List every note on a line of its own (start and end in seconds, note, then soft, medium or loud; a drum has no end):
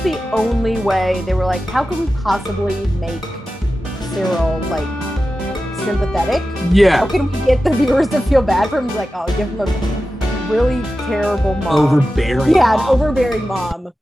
0.00 0.91 C4 loud
0.13 0.33 D2 medium
0.13 cross-stick loud
0.36 0.49 C2 medium
0.36 0.45 G3 medium
0.36 0.46 C4 medium
0.36 0.46 E4 medium
0.36 0.46 G4 medium
0.36 closed hi-hat loud
0.52 0.85 B1 medium
0.52 kick loud
0.75 0.84 G3 loud
0.75 0.84 C4 loud
0.75 0.85 E4 loud
0.75 0.85 G4 loud
0.75 closed hi-hat medium
0.90 1.23 F#1 medium
0.90 cross-stick loud
1.13 1.23 G3 medium
1.13 1.23 C4 medium
1.13 1.23 E4 medium
1.13 1.23 G4 medium
1.13 closed hi-hat loud
1.29 1.62 G1 loud
1.29 kick loud
1.53 1.62 G3 medium
1.53 1.62 B3 medium
1.53 1.62 D4 medium
1.53 1.62 G4 medium
1.53 closed hi-hat loud
1.67 2.01 B1 loud
1.67 cross-stick loud
1.91 2.00 G3 medium
1.91 2.00 B3 medium
1.91 2.01 D4 medium
1.91 2.01 G4 medium
1.91 closed hi-hat medium
2.07 2.40 A1 loud
2.07 kick loud
2.30 2.39 G3 medium
2.30 2.40 B3 loud
2.30 2.40 D4 medium
2.30 2.40 G4 loud
2.30 closed hi-hat medium
2.45 2.79 F#1 medium
2.45 cross-stick loud
2.68 2.78 G3 medium
2.68 2.78 B3 medium
2.68 2.78 D4 medium
2.68 2.78 G4 medium
2.68 closed hi-hat loud
2.84 3.17 G1 loud
2.84 kick loud
3.07 3.17 G3 medium
3.07 3.17 B3 medium
3.07 3.17 D4 loud
3.07 3.17 G4 medium
3.07 closed hi-hat loud
3.23 3.56 A1 medium
3.23 cross-stick loud
3.46 3.56 G3 medium
3.46 3.56 B3 medium
3.46 3.56 D4 medium
3.46 3.56 G4 medium
3.46 closed hi-hat loud
3.62 3.95 B1 medium
3.62 kick loud
3.85 3.94 G3 medium
3.85 3.94 B3 medium
3.85 3.95 D4 loud
3.85 3.95 G4 loud
3.85 closed hi-hat medium
3.95 4.02 E4 medium
4.00 4.33 B1 medium
4.00 4.38 D4 medium
4.00 snare medium
4.12 snare medium
4.23 4.33 G3 medium
4.23 4.33 B3 loud
4.23 4.33 D4 medium
4.23 4.33 G4 medium
4.23 snare medium
4.31 snare medium
4.39 4.72 C2 loud
4.39 4.80 E4 medium
4.39 kick loud
4.61 4.71 G3 medium
4.61 4.74 G3 medium
4.61 4.71 C4 loud
4.61 4.74 C4 medium
4.61 4.72 E4 loud
4.61 4.74 E4 medium
4.61 4.72 G4 loud
4.61 4.74 G4 loud
4.61 closed hi-hat loud
4.78 5.11 D2 medium
4.78 5.18 D4 medium
4.78 cross-stick loud
5.00 5.12 G3 medium
5.00 5.10 G3 medium
5.00 5.12 C4 medium
5.00 5.10 C4 medium
5.00 5.13 E4 medium
5.00 5.10 E4 medium
5.00 5.13 G4 loud
5.00 5.11 G4 medium
5.00 closed hi-hat loud
5.16 5.50 C2 medium
5.16 5.58 C4 medium
5.16 5.21 E4 soft
5.16 5.21 G4 soft
5.16 kick loud
5.39 5.51 G3 medium
5.39 5.49 G3 medium
5.39 5.51 C4 medium
5.39 5.49 C4 medium
5.39 5.51 E4 medium
5.39 5.49 E4 medium
5.39 5.52 G4 loud
5.39 5.50 G4 medium
5.39 closed hi-hat medium
5.55 5.88 B1 medium
5.55 5.80 E4 loud
5.55 cross-stick loud
5.78 5.90 G3 medium
5.78 5.88 G3 medium
5.78 5.90 C4 medium
5.78 5.88 C4 medium
5.78 5.90 E4 medium
5.78 5.88 E4 medium
5.78 5.97 F#4 loud
5.78 5.90 G4 loud
5.78 5.88 G4 loud
5.78 closed hi-hat loud
5.94 6.27 C2 loud
5.94 6.20 G4 loud
5.94 kick loud
6.17 6.26 G3 medium
6.17 6.29 G3 medium
6.17 6.27 C4 medium
6.17 6.29 C4 medium
6.17 6.29 E4 medium
6.17 6.27 E4 medium
6.17 6.72 E4 loud
6.17 6.29 G4 loud
6.17 6.27 G4 medium
6.17 closed hi-hat loud
6.32 6.66 D2 medium
6.32 cross-stick loud
6.55 6.65 G3 medium
6.55 6.68 G3 medium
6.55 6.65 C4 medium
6.55 6.68 C4 medium
6.55 6.65 E4 medium
6.55 6.68 E4 medium
6.55 6.65 G4 loud
6.55 6.68 G4 loud
6.55 closed hi-hat loud
6.71 7.05 C2 medium
6.71 6.77 E4 soft
6.71 6.77 G4 soft
6.71 kick loud
6.94 7.06 G3 medium
6.94 7.04 G3 medium
6.94 7.06 C4 medium
6.94 7.04 C4 medium
6.94 7.06 E4 medium
6.94 7.04 E4 medium
6.94 7.07 G4 loud
6.94 7.04 G4 medium
6.94 closed hi-hat medium
7.10 7.43 F#1 loud
7.10 cross-stick loud
7.33 7.45 G3 medium
7.33 7.42 G3 medium
7.33 7.45 C4 medium
7.33 7.43 C4 medium
7.33 7.45 E4 medium
7.33 7.43 E4 medium
7.33 7.46 G4 loud
7.33 7.43 G4 loud
7.33 closed hi-hat loud
7.49 7.82 G1 loud
7.49 kick loud
7.72 7.84 G3 medium
7.72 7.81 G3 medium
7.72 7.84 B3 medium
7.72 7.81 B3 medium
7.72 7.84 D4 medium
7.72 7.82 D4 medium
7.72 7.84 G4 loud
7.72 7.82 G4 medium
7.72 closed hi-hat loud
7.88 8.21 B1 medium
7.88 cross-stick loud
8.11 8.20 G3 medium
8.11 8.23 G3 loud
8.11 8.23 B3 medium
8.11 8.20 B3 medium
8.11 8.21 D4 medium
8.11 8.23 D4 medium
8.11 8.23 G4 loud
8.11 8.21 G4 medium
8.11 closed hi-hat loud
8.26 8.60 D2 medium
8.26 8.32 D4 soft
8.26 8.31 G4 soft
8.26 kick loud
8.49 8.61 G3 medium
8.49 8.59 G3 medium
8.49 8.61 B3 medium
8.49 8.59 B3 loud
8.49 8.62 D4 medium
8.49 8.59 D4 loud
8.49 8.62 G4 loud
8.49 8.59 G4 loud
8.49 closed hi-hat medium
8.64 8.99 C#2 medium
8.64 cross-stick loud
8.89 8.98 G3 medium
8.89 9.00 G3 loud
8.89 8.98 B3 medium
8.89 9.01 B3 medium
8.89 8.98 D4 medium
8.89 9.01 D4 medium
8.89 8.98 G4 loud
8.89 9.01 G4 loud
8.89 closed hi-hat loud
9.27 9.38 D2 loud
9.27 9.38 F#3 loud
9.27 9.38 A3 loud
9.27 9.39 D4 loud
9.27 9.39 F#4 loud
9.27 kick loud
9.27 snare loud
9.27 crash medium
9.66 9.77 D2 loud
9.66 9.77 F#3 loud
9.66 9.77 F#3 medium
9.66 9.77 A3 loud
9.66 9.77 A3 medium
9.66 9.77 D4 medium
9.66 9.78 D4 medium
9.66 9.77 F#4 loud
9.66 9.78 F#4 medium
9.66 kick loud
9.66 snare loud
9.82 9.98 D2 loud
9.82 9.98 F#3 loud
9.82 9.98 A3 loud
9.82 9.98 D4 loud
9.82 9.98 F#4 loud
9.82 9.99 F#4 loud
9.82 kick loud
9.82 snare loud
10.21 10.37 D2 loud
10.21 10.37 F#3 loud
10.21 10.37 A3 loud
10.21 10.61 D4 loud
10.21 10.37 D4 loud
10.21 10.37 F#4 loud
10.21 10.38 F#4 loud
10.21 kick loud
10.21 snare loud
10.21 crash medium
10.59 10.99 C2 loud
10.59 11.00 E4 loud
10.59 kick loud
10.83 10.92 G3 medium
10.83 10.93 C4 medium
10.83 10.93 E4 loud
10.83 10.93 G4 loud
10.83 closed hi-hat loud
10.98 11.32 D2 medium
10.98 11.25 D4 medium
10.98 cross-stick loud
11.22 11.31 G3 medium
11.22 11.61 C4 loud
11.22 11.32 C4 medium
11.22 11.32 E4 medium
11.22 11.32 G4 medium
11.22 closed hi-hat loud
11.38 11.71 E2 medium
11.38 kick loud
11.61 11.70 G3 loud
11.61 11.79 A3 medium
11.61 11.70 C4 medium
11.61 11.70 E4 medium
11.61 11.71 G4 loud
11.61 closed hi-hat medium
11.77 12.10 B1 medium
11.77 12.17 B3 medium
11.77 cross-stick loud
12.00 12.09 G3 medium
12.00 12.09 C4 medium
12.00 12.09 E4 medium
12.00 12.10 G4 medium
12.00 open hi-hat medium
12.16 12.48 C2 loud
12.16 13.32 C4 medium
12.16 kick loud
12.16 hi-hat pedal medium
12.38 12.48 G3 medium
12.38 12.48 C4 medium
12.38 12.48 E4 medium
12.38 12.48 G4 medium
12.38 closed hi-hat loud
12.54 12.88 D2 loud
12.54 cross-stick loud
12.77 12.86 G3 medium
12.77 12.87 C4 medium
12.77 12.87 E4 medium
12.77 12.87 G4 loud
12.77 closed hi-hat medium
12.93 13.26 C2 medium
12.93 kick loud
13.16 13.25 G3 medium
13.16 13.25 C4 medium
13.16 13.26 E4 medium
13.16 13.26 G4 loud
13.16 closed hi-hat medium
13.32 13.65 B1 loud
13.32 cross-stick loud
13.55 13.64 G3 medium
13.55 13.64 C4 medium
13.55 13.65 E4 medium
13.55 13.65 G4 loud
13.55 closed hi-hat loud